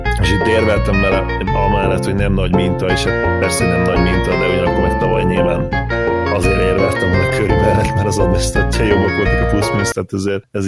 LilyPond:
<<
  \new Staff \with { instrumentName = "Clean electric guitar" } { \time 4/4 \key bes \minor \tempo 4 = 170 aes'8 bes'4 des''4 ees''8 des''8 bes'8 | a'4 r2. | aes'8 bes'4 des''8 ees''4 des''8 bes'8 | c''4 a'2~ a'8 r8 |
aes'8 bes'4 des''8 ees''4 des''8 bes'8 | c''8 c''8 a'2~ a'8 r8 | aes'8 bes'8 bes'8 des''8 ees''4 des''8 bes'8 | }
  \new Staff \with { instrumentName = "Upright piano" } { \time 4/4 \key bes \minor r4 <des' f' bes'>8 r4. <des' f' bes'>8 r8 | r4 <c' f' a'>8 r4. <c' f' a'>8 r8 | r4 <des' f' bes'>8 r4. <des' f' bes'>8 r8 | r4 <c' f' a'>8 r4. <c' f' c''>8 r8 |
r4 <des' f' bes'>8 r4. <des' f' c''>8 r8 | r4 <c' f' a'>8 r4. <c' f' c''>8 r8 | r4 <des' f' bes'>8 r4. <des' f' bes'>8 r8 | }
  \new Staff \with { instrumentName = "Tenor saxophone" } { \clef bass \time 4/4 \key bes \minor r1 | r1 | des8 bes,4 des8 bes4 des8 bes,8 | c4 a,2~ a,8 r8 |
des8 bes,4 des8 bes4 des8 bes,8 | c8 c8 a,2~ a,8 r8 | des8 bes,8 bes,8 des8 bes4 des8 bes,8 | }
  \new Staff \with { instrumentName = "Upright bass" } { \clef bass \time 4/4 \key bes \minor bes,,4 f,4 bes,,4 bes,,4 | f,,4 c,4 f,,4 f,,4 | bes,,4 f,4 bes,,4 bes,,4 | f,,4 c,4 f,,4 f,,4 |
bes,,4 f,4 bes,,4 bes,,4 | f,,4 c,4 f,,4 a,,4 | bes,,4 f,4 bes,,4 bes,,4 | }
>>